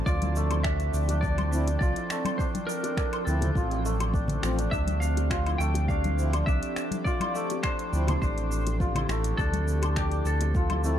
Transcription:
Already playing: analog synth pad F3 C4 D5 A5, santur A3 D4 E4
0.06 analog synth bass D2, santur F4, electric slide guitar D5, kick, shaker
0.22 santur E4, closed hi-hat, high conga, shaker
0.36 santur A3, shaker
0.50 analog synth pad G5, closed hi-hat, high bongo, high conga, low woodblock, shaker
0.63 santur D4, electric slide guitar E5, finger snap, kick, shaker
0.80 closed hi-hat, shaker
0.94 analog synth bass D2, shaker
1.08 santur D4, closed hi-hat, high bongo, high conga, shaker
1.21 santur D4, electric slide guitar D5, kick, shaker
1.38 closed hi-hat, high bongo, high conga, low woodblock, shaker
1.51 harmonium F3 C4 E4, shaker
1.67 closed hi-hat, high bongo, shaker
1.79 analog synth bass C2, santur F4, electric slide guitar D5, kick, shaker
1.96 santur E4, closed hi-hat, shaker
2.10 santur A3, finger snap, shaker
2.25 closed hi-hat, high conga, low woodblock, shaker
2.38 santur D4, electric slide guitar C5, kick, shaker
2.55 closed hi-hat, high conga, shaker
2.67 electric slide guitar A#4, shaker
2.83 santur D4, closed hi-hat, high bongo, shaker
2.97 santur D4, finger snap, kick, shaker
3.13 closed hi-hat, low woodblock, shaker
3.25 analog synth bass D2, harmonium F3 C4 E4, electric slide guitar A4, shaker
3.41 closed hi-hat, high bongo, low conga, shaker
3.55 analog synth bass A1, santur F4, kick, high conga, shaker
3.71 santur E4, closed hi-hat, shaker
3.85 santur A3, shaker
4.00 closed hi-hat, high bongo, low woodblock, shaker
4.14 santur D4, kick, shaker
4.28 closed hi-hat, low conga, shaker
4.43 analog synth bass A1, harmonium F3 C4 F4, finger snap, high bongo, shaker
4.53 analog synth pad G4
4.59 santur D4, closed hi-hat, shaker
4.71 analog synth bass D2, santur D4, electric slide guitar E5, kick, shaker
4.87 closed hi-hat, high conga, shaker
5.00 electric slide guitar F5, shaker
5.15 analog synth pad D5, closed hi-hat, high bongo, high conga, shaker
5.30 santur F4, finger snap, kick, shaker
5.46 santur E4, closed hi-hat, low woodblock, shaker
5.58 analog synth bass D2, santur A3, electric slide guitar G5, shaker
5.74 closed hi-hat, high bongo, high conga, shaker
5.88 santur D4, electric slide guitar F5, kick, shaker
6.04 closed hi-hat, high bongo, high conga, shaker
6.17 harmonium F3 C4 E4, shaker
6.33 santur D4, closed hi-hat, high bongo, low woodblock, shaker
6.46 analog synth bass C2, santur D4, electric slide guitar E5, kick, shaker
6.63 closed hi-hat, shaker
6.76 finger snap, shaker
6.91 closed hi-hat, high conga, shaker
7.04 santur F4, electric slide guitar D5, kick, shaker
7.20 santur E4, closed hi-hat, high conga, low woodblock, shaker
7.35 santur A3, shaker
7.50 closed hi-hat, high bongo, shaker
7.63 santur D4, electric slide guitar C5, finger snap, kick, shaker
7.79 closed hi-hat, shaker
7.92 analog synth bass D2, harmonium F3 C4 E4, shaker
8.07 santur D4, closed hi-hat, high bongo, low conga, low woodblock, shaker
8.22 analog synth bass A1, santur D4, electric slide guitar C5, kick, shaker
8.38 closed hi-hat, shaker
8.52 shaker
8.67 closed hi-hat, high bongo, shaker
8.80 santur F4, kick, shaker
8.95 santur E4, closed hi-hat, low conga, low woodblock, shaker
9.09 analog synth bass A1, santur A3, finger snap, high bongo, shaker
9.24 closed hi-hat, shaker
9.37 analog synth bass D2, santur D4, electric slide guitar A4, kick, shaker
9.53 closed hi-hat, high conga, shaker
9.68 shaker
9.82 santur D4, closed hi-hat, high bongo, high conga, low woodblock, shaker
9.96 santur D4, electric slide guitar G4, finger snap, kick, shaker
10.11 closed hi-hat, shaker
10.25 analog synth bass D2, electric slide guitar A4, shaker
10.41 closed hi-hat, high bongo, high conga, shaker
10.55 santur F4, kick, shaker
10.70 santur E4, closed hi-hat, high bongo, high conga, low woodblock, shaker
10.83 harmonium F3 C4 E4, santur A3, shaker

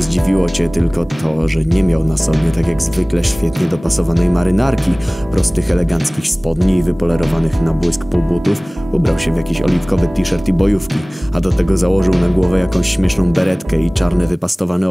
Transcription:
Already playing: sub bass E1, tine electric piano E3 G3 B3 D4 E4
0.17 tine electric piano E3 G3 B3 D4 E4, kick, closed hi-hat
0.48 closed hi-hat
0.80 kick
1.10 snare, closed hi-hat
1.41 sub bass G#1
1.71 sub bass A1, tine electric piano E3 G3 A3 C4 E4, kick, closed hi-hat
2.19 tine electric piano E3 G3 A3 C4 E4
2.33 snare, closed hi-hat
2.63 tine electric piano E3 G3 A3 C4 E4, kick, closed hi-hat
2.93 closed hi-hat
3.23 tine electric piano E3 G3 A3 C4 E4, kick
3.55 snare, closed hi-hat
3.84 sub bass G#1, tine electric piano E3 G3 A3 C4 E4
4.16 sub bass A1, tine electric piano E3 G3 A3 C4 E4, kick, closed hi-hat
4.64 tine electric piano E3 G3 A3 C4 E4
4.78 snare, closed hi-hat
5.07 tine electric piano E3 G3 A3 C4 E4, kick, closed hi-hat
5.38 kick, closed hi-hat
5.69 kick, closed hi-hat
5.88 snare
6.00 snare, closed hi-hat
6.31 sub bass D#1
6.60 sub bass E1, tine electric piano E3 G3 B3 D4 E4, kick, closed hi-hat
7.09 tine electric piano E3 G3 B3 D4 E4
7.23 snare, closed hi-hat
7.53 tine electric piano E3 G3 B3 D4 E4, kick, closed hi-hat
7.83 closed hi-hat
8.13 tine electric piano E3 G3 B3 D4 E4, kick
8.45 snare, closed hi-hat
8.75 sub bass D#1, tine electric piano E3 G3 B3 D4 E4
9.05 sub bass E1, tine electric piano E3 G3 B3 D4 E4, kick, closed hi-hat
9.54 tine electric piano E3 G3 B3 D4 E4
9.68 snare, closed hi-hat
9.96 tine electric piano E3 G3 B3 D4 E4, kick, closed hi-hat
10.28 closed hi-hat
10.59 kick
10.90 snare, closed hi-hat
11.21 sub bass G#1
11.51 sub bass A1, tine electric piano E3 G3 A3 C4 E4, kick, closed hi-hat
11.98 tine electric piano E3 G3 A3 C4 E4
12.13 snare, closed hi-hat
12.42 tine electric piano E3 G3 A3 C4 E4, kick, closed hi-hat
12.73 closed hi-hat
13.02 tine electric piano E3 G3 A3 C4 E4, kick
13.35 snare, closed hi-hat
13.64 sub bass G#1, tine electric piano E3 G3 A3 C4 E4
13.95 sub bass A1, tine electric piano E3 G3 A3 C4 E4, kick, closed hi-hat

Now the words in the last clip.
zdziwiło cię tylko to, że nie miał na sobie, tak jak zwykle, świetnie dopasowanej marynarki, prostych eleganckich spodni i wypolerowanych na błysk półbutów, ubrał się w jakiś oliwkowy t-shirt i bojówki, a do tego założył na głowę jakąś śmieszną beretkę i czarne wypastowane